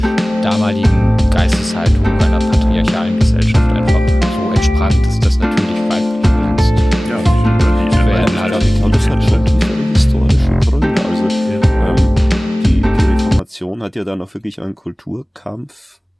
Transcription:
0.03 0.64 A3 medium
0.03 0.64 C4 medium
0.03 0.65 D#4 medium
0.03 0.65 G4 loud
0.18 snare loud
0.18 closed hi-hat medium
0.51 open hi-hat soft
0.83 1.13 A1 loud
0.83 2.04 A3 medium
0.83 2.05 C4 medium
0.83 2.05 D#4 medium
0.83 2.06 G4 loud
0.83 kick loud
0.83 closed hi-hat medium
1.18 1.35 G1 medium
1.18 kick loud
1.18 closed hi-hat medium
1.38 kick loud
1.38 snare soft
1.38 closed hi-hat soft
1.52 snare loud
1.52 closed hi-hat loud
1.86 2.14 G1 medium
1.86 kick medium
1.86 closed hi-hat medium
2.04 2.18 A3 medium
2.04 2.18 C4 medium
2.04 2.19 D#4 medium
2.04 2.20 G4 loud
2.19 3.54 A3 medium
2.19 3.55 C4 medium
2.19 3.62 D#4 medium
2.19 4.56 G4 loud
2.19 kick loud
2.19 closed hi-hat loud
2.41 closed hi-hat soft
2.53 2.81 A1 loud
2.53 kick medium
2.53 closed hi-hat medium
2.88 snare loud
2.88 closed hi-hat medium
3.21 3.49 A1 medium
3.21 kick loud
3.21 closed hi-hat medium
3.42 closed hi-hat medium
3.54 3.99 A#1 loud
3.54 5.42 A3 medium
3.54 5.42 C4 medium
3.54 5.43 D4 medium
3.54 5.44 F4 loud
3.54 kick loud
3.54 closed hi-hat medium
3.88 4.18 G4 medium
3.88 kick loud
3.88 closed hi-hat medium
4.08 kick loud
4.08 closed hi-hat soft
4.21 4.52 F4 medium
4.21 snare loud
4.21 closed hi-hat loud
4.56 4.84 D2 medium
4.56 5.07 G4 medium
4.56 kick medium
4.56 snare soft
4.56 closed hi-hat medium
4.90 5.18 A1 medium
4.90 kick loud
4.90 closed hi-hat medium
5.22 kick medium
5.22 closed hi-hat medium
5.42 6.03 A3 medium
5.42 6.04 C4 medium
5.42 6.04 D4 medium
5.42 6.04 F4 loud
5.57 snare loud
5.57 closed hi-hat medium
5.91 open hi-hat soft
6.23 6.52 A#1 loud
6.23 7.44 A3 medium
6.23 7.45 C4 medium
6.23 7.45 D4 medium
6.23 7.46 F4 medium
6.23 kick loud
6.23 closed hi-hat medium
6.58 6.74 A1 medium
6.58 7.21 A4 medium
6.58 kick loud
6.58 closed hi-hat medium
6.77 kick loud
6.77 snare soft
6.77 closed hi-hat soft
6.91 snare loud
6.91 closed hi-hat loud
7.25 7.54 A1 medium
7.25 7.89 F4 medium
7.25 kick medium
7.25 closed hi-hat medium
7.44 7.58 A3 medium
7.44 7.58 C4 medium
7.44 7.59 D4 medium
7.44 7.60 F4 loud
7.59 8.92 A3 medium
7.59 8.92 C4 medium
7.59 8.99 D4 medium
7.59 10.13 F4 loud
7.59 kick loud
7.59 closed hi-hat loud
7.92 8.21 A#1 medium
7.92 8.90 F4 medium
7.92 kick medium
7.92 closed hi-hat medium
8.27 snare loud
8.27 closed hi-hat medium
8.60 8.94 G1 medium
8.60 open hi-hat soft
8.92 9.38 A1 loud
8.92 10.81 A3 medium
8.92 10.82 C4 medium
8.92 10.82 D#4 medium
8.92 10.83 G4 medium
8.92 kick loud
8.92 closed hi-hat medium
9.28 kick loud
9.28 closed hi-hat medium
9.47 kick loud
9.47 closed hi-hat medium
9.61 snare loud
9.61 closed hi-hat loud
9.95 10.23 C2 medium
9.95 kick medium
9.95 snare soft
9.95 closed hi-hat medium
10.29 10.57 F1 medium
10.29 kick loud
10.29 closed hi-hat loud
10.62 kick medium
10.62 closed hi-hat medium
10.82 11.43 A3 medium
10.82 11.43 C4 medium
10.82 11.43 D#4 medium
10.82 11.44 G4 loud
10.97 snare loud
10.97 closed hi-hat medium
11.30 open hi-hat soft
11.62 11.92 A1 loud
11.62 12.83 A3 medium
11.62 12.83 C4 medium
11.62 12.84 D#4 medium
11.62 12.85 G4 loud
11.62 kick loud
11.62 closed hi-hat medium
11.97 12.14 G1 medium
11.97 kick loud
11.97 closed hi-hat medium
12.16 kick loud
12.16 snare soft
12.16 closed hi-hat medium
12.31 snare loud
12.31 closed hi-hat loud
12.65 12.93 G1 medium
12.65 kick medium
12.65 closed hi-hat medium
12.83 12.96 A3 medium
12.83 12.97 C4 medium
12.83 12.98 D#4 medium
12.83 12.98 G4 loud
12.97 13.39 A3 medium
12.97 13.39 C4 medium
12.97 13.39 D#4 medium
12.97 13.39 G4 loud
12.97 kick loud
12.97 closed hi-hat medium
13.19 closed hi-hat soft
13.31 13.39 A1 loud
13.31 kick medium
13.31 closed hi-hat medium

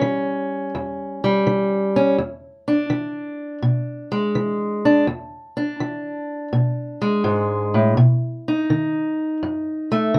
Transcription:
0.00 0.69 E3 medium
0.00 1.23 G3 medium
0.00 1.95 C#4 medium
0.75 1.42 E2 medium
1.24 2.19 G3 medium
1.47 2.14 E3 medium
1.96 2.16 C#4 medium
2.18 2.86 E2 medium
2.68 4.84 D4 medium
2.90 3.58 E3 medium
3.62 4.30 B2 medium
4.12 5.05 G#3 medium
4.35 5.03 E3 medium
4.85 5.05 D4 medium
5.07 5.75 E2 medium
5.57 7.94 D4 medium
5.80 6.48 E3 medium
6.53 7.20 B2 medium
7.01 7.94 G#3 medium
7.24 7.73 G#2 medium
7.74 7.97 A2 medium
7.97 8.64 B2 medium
8.48 10.18 D#4 medium
8.70 9.37 D#3 medium
9.43 10.09 F#2 medium
9.92 10.18 A3 medium
10.14 10.18 D#3 medium

